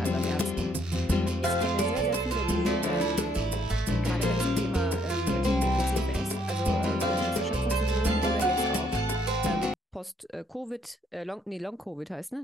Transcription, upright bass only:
\new Staff \with { instrumentName = "Upright bass" } { \clef bass \time 4/4 \key f \major \tempo 4 = 173 f,4. f,4. f,4~ | f,4. c,4. d,4~ | d,4. a,,4 a,,8 bes,,4~ | bes,,4. f,4. c,4~ |
c,4. g,4. f,4~ | f,4. c,4. d,4~ | d,4. a,,4. g,,4 | }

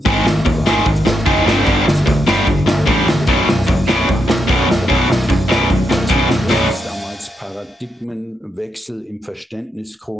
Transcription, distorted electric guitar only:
\new Staff \with { instrumentName = "Distorted electric guitar" } { \clef bass \time 4/4 \key gis \minor \tempo 4 = 149 <gis, dis gis>8 <gis, dis>8 <gis, dis>8 <gis, dis gis>8 <gis, dis>8 <gis, dis>8 <gis, dis gis>8 <g, d g>8 | <g, d g>8 <g, d>8 <g, d>8 <g, d g>8 <g, d>8 <g, d>8 <g, d g>8 <g, d>8 | <b,, fis, b,>8 <b,, fis,>8 <b,, fis,>8 <b,, fis, b,>8 <b,, fis,>8 <b,, fis,>8 <b,, fis, b,>8 <b,, fis,>8 | <b,, fis, b,>8 <b,, fis,>8 <b,, fis,>8 <b,, fis, b,>8 <b,, fis,>8 <b,, fis,>8 <b,, fis, b,>8 <b,, fis,>8 |
<b,, fis, b, fis dis'>8 r2. r8 | }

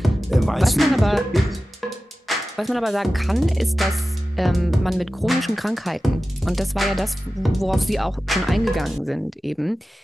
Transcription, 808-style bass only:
\new Staff \with { instrumentName = "808-style bass" } { \clef bass \time 4/4 \key g \dorian \tempo 4 = 160 c,8 bes,,16 c,16 c,8 c,4 c,4 c,8 | r1 | d,4 d,2~ d,8. d,16~ | d,8 c,4~ c,16 f8 r4. r16 |
g,,8. f,,16 g,,2~ g,,8. bes,,16~ | bes,,16 f,,16 g,,2 g,,8. bes,,16. g,,16. | }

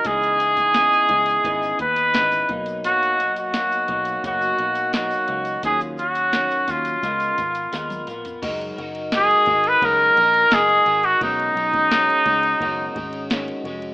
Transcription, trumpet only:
\new Staff \with { instrumentName = "Trumpet" } { \time 4/4 \key fis \major \tempo 4 = 86 gis'2~ gis'8 b'4 r8 | fis'8. fis'4~ fis'16 fis'4 fis'4 | gis'8 fis'4 eis'2 r8 | r4 gis'8. b'16 ais'4 gis'8. fis'16 |
dis'2. r4 | }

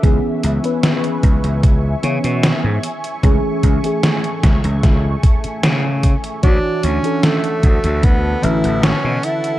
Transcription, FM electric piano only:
\new Staff \with { instrumentName = "FM electric piano" } { \time 4/4 \key d \lydian \tempo 4 = 75 <e b cis' gis'>8. <e b cis' b'>4.~ <e b cis' b'>16 <e b cis' cis''>4 r8 | <e a cis' gis'>16 r8 <e a cis' gis'>2.~ <e a cis' gis'>16 | <e d' fis' cis''>8. <e cis' d' a'>4.~ <e cis' d' a'>16 <d e cis' b'>4. | }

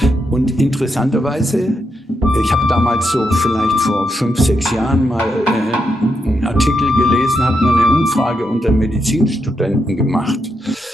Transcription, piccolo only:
\new Staff \with { instrumentName = "Piccolo" } { \time 4/4 \tempo 4 = 112 r1 | d'''4. e'''8 d'''8 d'''4 r8 | r1 | d'''4. e'''8 d'''4 b''8. r16 |
r1 | }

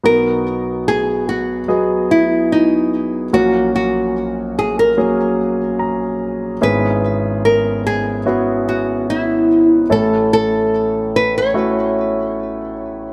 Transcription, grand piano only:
<<
  \new Staff \with { instrumentName = "Grand piano" } { \time 4/4 \key b \major \tempo 4 = 73 << { r1 | r2. ais''4 | r1 | r1 | } \\ { <fis b dis' fis'>2 <fis b gis' dis''>2 | <fis ais cis' fis'>2 <fis ais cis' gis'>2 | <b cis' e' gis'>2 <b cis' e' fis'>2 | <a cis' e' a'>2 <a cis' e' fis'>2 | } >> }
  \new Staff \with { instrumentName = "Grand piano" } { \clef bass \time 4/4 \key b \major <b,, b,>1 | <ais,, ais,>1 | <gis,, gis,>1 | <a,, a,>1 | }
>>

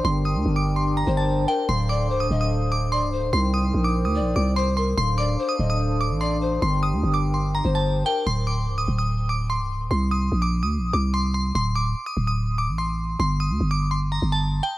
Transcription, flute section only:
\new Staff \with { instrumentName = "Flute section" } { \time 4/4 \key d \phrygian \tempo 4 = 146 << { <g' bes' g''>1 | <a' c'' f''>1 | <bes' c'' g''>1 | <a' c'' f''>1 |
<g' bes' g''>1 | r1 | r1 | r1 |
r1 | } \\ { d'1~ | d'1 | ees'1 | d'1~ |
d'1 | r1 | r1 | r1 |
r1 | } >> }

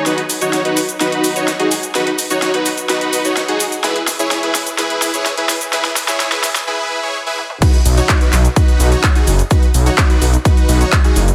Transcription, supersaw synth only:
\new Staff \with { instrumentName = "Supersaw synth" } { \time 4/4 \key b \major \tempo 4 = 127 <dis' fis' b'>16 r8 <dis' fis' cis''>8 <dis' fis' b'>16 r8 <dis' fis' b'>8. <dis' fis' cis''>16 r16 <dis' fis' gis'>16 r8 | <dis' fis' b'>16 r8 <dis' fis' cis''>8 <dis' fis' b'>16 r8 <dis' fis' b'>8. <dis' fis' cis''>16 r16 <dis' fis' gis'>16 r8 | <e' gis' b'>16 r8 <e' gis' cis''>8 <e' gis' b'>16 r8 <e' gis' b'>8. <e' gis' cis''>16 r16 <e' gis' b'>16 r8 | <e' gis' b'>16 r8 <e' gis' cis''>8 <e' gis' b'>16 r8 <e' gis' b'>8. <e' gis' cis''>16 r16 <e' gis' b'>16 r8 |
<dis' fis' b'>16 r8 <dis' fis' cis''>8 <dis' fis' b'>16 r8 <dis' fis' b'>8. <dis' fis' cis''>16 r16 <dis' fis' gis'>16 r8 | <dis' fis' b'>16 r8 <dis' fis' cis''>8 <dis' fis' b'>16 r8 <dis' fis' b'>8. <dis' fis' cis''>16 r16 <dis' fis' gis'>16 r8 | }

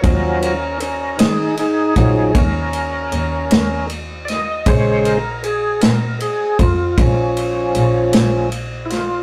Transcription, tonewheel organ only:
\new Staff \with { instrumentName = "Tonewheel organ" } { \time 12/8 \key bes \minor \tempo 4. = 52 <f ges des' bes'>8 <des' bes'>8 <des' bes'>8 <ees' aes'>8 <ees' aes'>8 <f ges des' ees' aes'>8 <des' bes'>2 r8 <d'' ees''>8 | <des aes c'' des''>8 bes'8 aes'8 bes'8 aes'8 f'8 <f des'>2 r8 <e' f'>8 | }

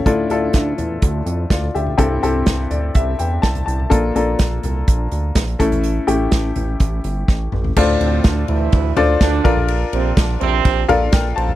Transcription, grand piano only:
<<
  \new Staff \with { instrumentName = "Grand piano" } { \time 4/4 \key d \minor \tempo 4 = 124 << { cis'8 r2 r8 <f' d''>8 <g' e''>8~ | <g' e''>8 r4 d''8 e''8 g''8 a''8 a''8 | r1 | r1 |
r1 | r2. <bes' g''>8 <c'' a''>8 | } \\ { <d' e' f' a'>8 <d' e' f' a'>2 r4. | <c' e' g' a'>8 <c' e' g' a'>2 r4. | <bes d' f' a'>8 <bes d' f' a'>2 r4 <a cis' e' a'>8~ | <a cis' e' a'>8 <a cis' e' g'>2 r4. |
<d' f' a' c'' d''>2 r8 <d' f' a' c'' d''>4 <d' f' a' bes' d''>8~ | <d' f' a' bes' d''>4. r4 <d' f' a' bes' f''>4. | } >> }
  \new Staff \with { instrumentName = "Grand piano" } { \clef bass \time 4/4 \key d \minor a,4. r2 r8 | g,4. r2 r8 | r1 | r1 |
a,4. r2 r8 | r1 | }
>>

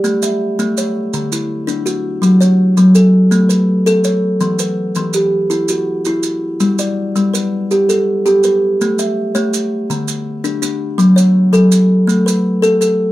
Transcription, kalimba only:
<<
  \new Staff \with { instrumentName = "Kalimba" } { \time 12/8 \key a \mixolydian \tempo 4. = 110 d''8 e''4. cis''4. e'4. fis'4~ | fis'8 cis''4. a'4. b'4. cis''4~ | cis''8 b'4. g'4. fis'4. r4 | r8 d''4. b'4. a'4. b'4~ |
b'8 e''4 cis''4. r2 d'4~ | d'8 cis''4 a'4. r8 b'4. a'4 | }
  \new Staff \with { instrumentName = "Kalimba" } { \time 12/8 \key a \mixolydian a4 r8 a4 r8 d4 r8 d'4 r8 | fis4 r8 fis4 r8 a4 r8 a'4 r8 | e4 r8 e4 r8 e'4 r8 e'4 r8 | g4 r8 g4 r8 g'4 r8 g'4 r8 |
a4 r8 a4 r8 d4 r8 d'4 r8 | fis4 r8 fis4 r8 a4 r8 a'4 r8 | }
>>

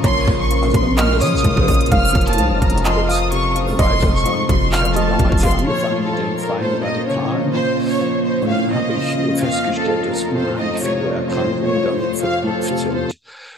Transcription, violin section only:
\new Staff \with { instrumentName = "Violin section" } { \time 4/4 \key bes \minor \tempo 4 = 128 c'''8. des'''8. c'''8 f'''8 ees'''4. | f'''8. a''8. bes''8 c'''8 ees'''8 des'''8 r8 | c'''8. des'''8. c'''8 f'''8 a''4 c'''8 | des''8. a'8. bes'8 c''8 ees''8 des''8 r8 |
c''8. des''8. c''8 f''8 ees''4. | f''8. a'8. bes'8 c''8 ees''8 des''8 r8 | c''8. des''8. c''8 f''8 a'4 c''8 | }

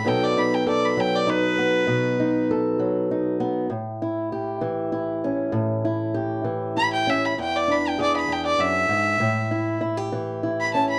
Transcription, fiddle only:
\new Staff \with { instrumentName = "Fiddle" } { \time 12/8 \key a \major \tempo 4. = 66 g''16 d''16 b''16 g''16 d''16 b''16 g''16 d''16 b'2 r2 | r1 r4 b''16 g''16 e''16 b''16 | g''16 d''16 b''16 g''16 d''16 b''16 g''16 d''16 e''2 r4 r16 b''16 a''16 b''16 | }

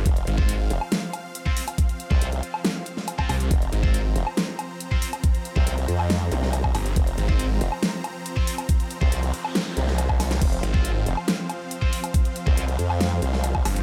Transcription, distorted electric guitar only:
\new Staff \with { instrumentName = "Distorted electric guitar" } { \time 4/4 \key f \minor \tempo 4 = 139 r8. <c' f' c''>16 r2 r16 <c' f' c''>16 r8 | r8. <c' f' c''>16 r2 r16 <c' f' c''>16 r8 | r8. <c' f' c''>16 r2 r16 <c' f' c''>16 r8 | r8. <c' f' c''>16 r2. |
r8. <c' f' c''>16 r2 r16 <c' f' c''>16 r8 | r8. <c' f' c''>16 r2. | r8. <c' f' c''>16 r2 r16 <c' f' c''>16 r8 | r8. <c' f' c''>16 r2. | }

